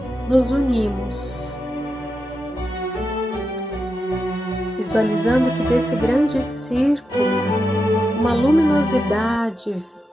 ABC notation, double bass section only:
X:1
M:6/8
L:1/16
Q:3/8=52
K:Bm
V:1 name="Double bass section" clef=bass
B,,,8- B,,,3 z | B,,,2 B,,,2 B,,,2 B,,,2 B,,,2 B,,,2 | D,,2 D,,2 D,,2 D,,2 D,,2 D,,2 | G,,6 E,,6 |]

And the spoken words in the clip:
nos unimos, visualizando que desse grande círculo, uma luminosidade